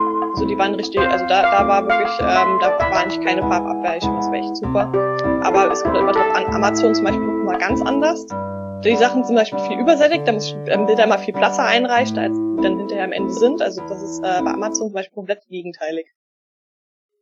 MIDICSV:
0, 0, Header, 1, 5, 480
1, 0, Start_track
1, 0, Key_signature, 0, "minor"
1, 0, Tempo, 609137
1, 774, Time_signature, 3, 2, 24, 8
1, 11684, End_track
2, 0, Start_track
2, 0, Title_t, "Quena"
2, 0, Program_c, 0, 77
2, 0, Note_on_c, 0, 84, 90
2, 262, Note_off_c, 0, 84, 0
2, 772, Note_on_c, 0, 77, 91
2, 1107, Note_off_c, 0, 77, 0
2, 1130, Note_on_c, 0, 86, 86
2, 1467, Note_off_c, 0, 86, 0
2, 1493, Note_on_c, 0, 86, 87
2, 1828, Note_off_c, 0, 86, 0
2, 1854, Note_on_c, 0, 84, 78
2, 2077, Note_off_c, 0, 84, 0
2, 2092, Note_on_c, 0, 81, 73
2, 2204, Note_off_c, 0, 81, 0
2, 2215, Note_on_c, 0, 83, 88
2, 2263, Note_off_c, 0, 83, 0
2, 2332, Note_on_c, 0, 83, 70
2, 2386, Note_off_c, 0, 83, 0
2, 2573, Note_on_c, 0, 80, 68
2, 3382, Note_off_c, 0, 80, 0
2, 3896, Note_on_c, 0, 74, 86
2, 4290, Note_off_c, 0, 74, 0
2, 4320, Note_on_c, 0, 77, 59
2, 4363, Note_off_c, 0, 77, 0
2, 4368, Note_on_c, 0, 74, 81
2, 4595, Note_off_c, 0, 74, 0
2, 4620, Note_on_c, 0, 72, 78
2, 4725, Note_off_c, 0, 72, 0
2, 4730, Note_on_c, 0, 74, 84
2, 4844, Note_off_c, 0, 74, 0
2, 4853, Note_on_c, 0, 76, 92
2, 6264, Note_off_c, 0, 76, 0
2, 11684, End_track
3, 0, Start_track
3, 0, Title_t, "Steel pan"
3, 0, Program_c, 1, 114
3, 0, Note_on_c, 1, 76, 102
3, 261, Note_off_c, 1, 76, 0
3, 764, Note_on_c, 1, 72, 97
3, 1103, Note_off_c, 1, 72, 0
3, 1127, Note_on_c, 1, 77, 97
3, 1465, Note_off_c, 1, 77, 0
3, 1494, Note_on_c, 1, 77, 91
3, 1829, Note_off_c, 1, 77, 0
3, 1852, Note_on_c, 1, 76, 93
3, 2076, Note_off_c, 1, 76, 0
3, 2083, Note_on_c, 1, 74, 88
3, 2200, Note_off_c, 1, 74, 0
3, 2204, Note_on_c, 1, 76, 104
3, 2260, Note_off_c, 1, 76, 0
3, 2328, Note_on_c, 1, 76, 93
3, 2438, Note_off_c, 1, 76, 0
3, 2564, Note_on_c, 1, 71, 68
3, 3378, Note_off_c, 1, 71, 0
3, 3890, Note_on_c, 1, 67, 93
3, 4287, Note_off_c, 1, 67, 0
3, 4314, Note_on_c, 1, 69, 63
3, 4368, Note_on_c, 1, 67, 94
3, 4372, Note_off_c, 1, 69, 0
3, 4609, Note_on_c, 1, 64, 96
3, 4619, Note_off_c, 1, 67, 0
3, 4733, Note_on_c, 1, 67, 86
3, 4736, Note_off_c, 1, 64, 0
3, 4851, Note_on_c, 1, 69, 100
3, 4858, Note_off_c, 1, 67, 0
3, 6263, Note_off_c, 1, 69, 0
3, 11684, End_track
4, 0, Start_track
4, 0, Title_t, "Nylon-string guitar"
4, 0, Program_c, 2, 24
4, 0, Note_on_c, 2, 57, 51
4, 0, Note_on_c, 2, 60, 44
4, 0, Note_on_c, 2, 64, 50
4, 193, Note_off_c, 2, 57, 0
4, 196, Note_off_c, 2, 60, 0
4, 198, Note_off_c, 2, 64, 0
4, 288, Note_on_c, 2, 57, 51
4, 291, Note_on_c, 2, 60, 49
4, 292, Note_on_c, 2, 64, 55
4, 674, Note_off_c, 2, 57, 0
4, 676, Note_off_c, 2, 60, 0
4, 677, Note_off_c, 2, 64, 0
4, 775, Note_on_c, 2, 41, 64
4, 1240, Note_off_c, 2, 41, 0
4, 1244, Note_on_c, 2, 57, 51
4, 1248, Note_on_c, 2, 60, 43
4, 1252, Note_on_c, 2, 65, 56
4, 1633, Note_off_c, 2, 57, 0
4, 1634, Note_off_c, 2, 60, 0
4, 1636, Note_off_c, 2, 65, 0
4, 1725, Note_on_c, 2, 57, 50
4, 1731, Note_on_c, 2, 60, 47
4, 1736, Note_on_c, 2, 65, 54
4, 2112, Note_off_c, 2, 57, 0
4, 2116, Note_off_c, 2, 60, 0
4, 2119, Note_off_c, 2, 65, 0
4, 2205, Note_on_c, 2, 40, 72
4, 2675, Note_off_c, 2, 40, 0
4, 2680, Note_on_c, 2, 56, 49
4, 2684, Note_on_c, 2, 59, 45
4, 2691, Note_on_c, 2, 64, 55
4, 3070, Note_off_c, 2, 56, 0
4, 3072, Note_off_c, 2, 59, 0
4, 3076, Note_off_c, 2, 64, 0
4, 3165, Note_on_c, 2, 56, 51
4, 3170, Note_on_c, 2, 59, 47
4, 3176, Note_on_c, 2, 64, 58
4, 3553, Note_off_c, 2, 56, 0
4, 3556, Note_off_c, 2, 59, 0
4, 3559, Note_off_c, 2, 64, 0
4, 3651, Note_on_c, 2, 48, 72
4, 4118, Note_off_c, 2, 48, 0
4, 4124, Note_on_c, 2, 55, 45
4, 4128, Note_on_c, 2, 60, 46
4, 4129, Note_on_c, 2, 64, 50
4, 4513, Note_off_c, 2, 55, 0
4, 4514, Note_off_c, 2, 60, 0
4, 4516, Note_off_c, 2, 64, 0
4, 4615, Note_on_c, 2, 55, 54
4, 4619, Note_on_c, 2, 60, 49
4, 4622, Note_on_c, 2, 64, 54
4, 4999, Note_off_c, 2, 55, 0
4, 5001, Note_off_c, 2, 60, 0
4, 5003, Note_off_c, 2, 64, 0
4, 5093, Note_on_c, 2, 45, 70
4, 5560, Note_off_c, 2, 45, 0
4, 5575, Note_on_c, 2, 57, 48
4, 5579, Note_on_c, 2, 60, 43
4, 5583, Note_on_c, 2, 64, 53
4, 5960, Note_off_c, 2, 57, 0
4, 5962, Note_off_c, 2, 60, 0
4, 5965, Note_off_c, 2, 64, 0
4, 6056, Note_on_c, 2, 57, 49
4, 6059, Note_on_c, 2, 60, 45
4, 6061, Note_on_c, 2, 64, 52
4, 6441, Note_off_c, 2, 57, 0
4, 6442, Note_off_c, 2, 60, 0
4, 6443, Note_off_c, 2, 64, 0
4, 6540, Note_on_c, 2, 43, 55
4, 7005, Note_off_c, 2, 43, 0
4, 7018, Note_on_c, 2, 55, 40
4, 7022, Note_on_c, 2, 59, 37
4, 7027, Note_on_c, 2, 62, 44
4, 7403, Note_off_c, 2, 55, 0
4, 7405, Note_off_c, 2, 59, 0
4, 7408, Note_off_c, 2, 62, 0
4, 7499, Note_on_c, 2, 55, 42
4, 7504, Note_on_c, 2, 59, 38
4, 7504, Note_on_c, 2, 62, 47
4, 7884, Note_off_c, 2, 55, 0
4, 7885, Note_off_c, 2, 59, 0
4, 7887, Note_off_c, 2, 62, 0
4, 7982, Note_on_c, 2, 50, 57
4, 8447, Note_off_c, 2, 50, 0
4, 8460, Note_on_c, 2, 55, 38
4, 8463, Note_on_c, 2, 62, 42
4, 8466, Note_on_c, 2, 59, 40
4, 8844, Note_off_c, 2, 55, 0
4, 8846, Note_off_c, 2, 59, 0
4, 8847, Note_off_c, 2, 62, 0
4, 8935, Note_on_c, 2, 55, 44
4, 8941, Note_on_c, 2, 59, 40
4, 8947, Note_on_c, 2, 62, 50
4, 9321, Note_off_c, 2, 55, 0
4, 9324, Note_off_c, 2, 59, 0
4, 9328, Note_off_c, 2, 62, 0
4, 9424, Note_on_c, 2, 45, 61
4, 9886, Note_off_c, 2, 45, 0
4, 9906, Note_on_c, 2, 57, 41
4, 9910, Note_on_c, 2, 60, 42
4, 9914, Note_on_c, 2, 64, 48
4, 10286, Note_off_c, 2, 57, 0
4, 10287, Note_off_c, 2, 60, 0
4, 10290, Note_off_c, 2, 64, 0
4, 10379, Note_on_c, 2, 57, 45
4, 10384, Note_on_c, 2, 60, 38
4, 10385, Note_on_c, 2, 64, 44
4, 10761, Note_off_c, 2, 57, 0
4, 10761, Note_off_c, 2, 60, 0
4, 10764, Note_off_c, 2, 64, 0
4, 10855, Note_on_c, 2, 40, 61
4, 11317, Note_off_c, 2, 40, 0
4, 11329, Note_on_c, 2, 57, 42
4, 11335, Note_on_c, 2, 60, 37
4, 11339, Note_on_c, 2, 64, 46
4, 11684, Note_off_c, 2, 57, 0
4, 11684, Note_off_c, 2, 60, 0
4, 11684, Note_off_c, 2, 64, 0
4, 11684, End_track
5, 0, Start_track
5, 0, Title_t, "Bombo"
5, 52, Note_on_c, 9, 37, 21
5, 130, Note_off_c, 9, 37, 0
5, 174, Note_on_c, 9, 37, 45
5, 252, Note_off_c, 9, 37, 0
5, 290, Note_on_c, 9, 43, 69
5, 369, Note_off_c, 9, 43, 0
5, 655, Note_on_c, 9, 37, 22
5, 734, Note_off_c, 9, 37, 0
5, 771, Note_on_c, 9, 37, 19
5, 771, Note_on_c, 9, 43, 62
5, 850, Note_off_c, 9, 37, 0
5, 850, Note_off_c, 9, 43, 0
5, 892, Note_on_c, 9, 37, 52
5, 971, Note_off_c, 9, 37, 0
5, 1250, Note_on_c, 9, 37, 20
5, 1250, Note_on_c, 9, 43, 63
5, 1329, Note_off_c, 9, 37, 0
5, 1329, Note_off_c, 9, 43, 0
5, 1379, Note_on_c, 9, 37, 20
5, 1457, Note_off_c, 9, 37, 0
5, 1616, Note_on_c, 9, 37, 51
5, 1695, Note_off_c, 9, 37, 0
5, 1735, Note_on_c, 9, 43, 75
5, 1814, Note_off_c, 9, 43, 0
5, 1858, Note_on_c, 9, 37, 22
5, 1937, Note_off_c, 9, 37, 0
5, 2216, Note_on_c, 9, 37, 22
5, 2216, Note_on_c, 9, 43, 80
5, 2295, Note_off_c, 9, 37, 0
5, 2295, Note_off_c, 9, 43, 0
5, 2340, Note_on_c, 9, 37, 63
5, 2418, Note_off_c, 9, 37, 0
5, 2695, Note_on_c, 9, 37, 21
5, 2695, Note_on_c, 9, 43, 67
5, 2773, Note_off_c, 9, 37, 0
5, 2773, Note_off_c, 9, 43, 0
5, 2815, Note_on_c, 9, 37, 23
5, 2894, Note_off_c, 9, 37, 0
5, 3058, Note_on_c, 9, 37, 49
5, 3136, Note_off_c, 9, 37, 0
5, 3178, Note_on_c, 9, 43, 69
5, 3256, Note_off_c, 9, 43, 0
5, 3660, Note_on_c, 9, 37, 22
5, 3660, Note_on_c, 9, 43, 71
5, 3739, Note_off_c, 9, 37, 0
5, 3739, Note_off_c, 9, 43, 0
5, 3784, Note_on_c, 9, 37, 54
5, 3863, Note_off_c, 9, 37, 0
5, 4139, Note_on_c, 9, 37, 20
5, 4139, Note_on_c, 9, 43, 72
5, 4217, Note_off_c, 9, 37, 0
5, 4217, Note_off_c, 9, 43, 0
5, 4265, Note_on_c, 9, 37, 22
5, 4343, Note_off_c, 9, 37, 0
5, 4495, Note_on_c, 9, 37, 54
5, 4574, Note_off_c, 9, 37, 0
5, 4619, Note_on_c, 9, 43, 75
5, 4697, Note_off_c, 9, 43, 0
5, 4740, Note_on_c, 9, 37, 23
5, 4819, Note_off_c, 9, 37, 0
5, 5105, Note_on_c, 9, 37, 23
5, 5105, Note_on_c, 9, 43, 74
5, 5184, Note_off_c, 9, 37, 0
5, 5184, Note_off_c, 9, 43, 0
5, 5231, Note_on_c, 9, 37, 55
5, 5310, Note_off_c, 9, 37, 0
5, 5349, Note_on_c, 9, 37, 25
5, 5428, Note_off_c, 9, 37, 0
5, 5585, Note_on_c, 9, 37, 22
5, 5585, Note_on_c, 9, 43, 68
5, 5664, Note_off_c, 9, 37, 0
5, 5664, Note_off_c, 9, 43, 0
5, 5943, Note_on_c, 9, 37, 58
5, 6022, Note_off_c, 9, 37, 0
5, 6067, Note_on_c, 9, 37, 24
5, 6067, Note_on_c, 9, 43, 74
5, 6146, Note_off_c, 9, 37, 0
5, 6146, Note_off_c, 9, 43, 0
5, 6187, Note_on_c, 9, 37, 22
5, 6266, Note_off_c, 9, 37, 0
5, 11684, End_track
0, 0, End_of_file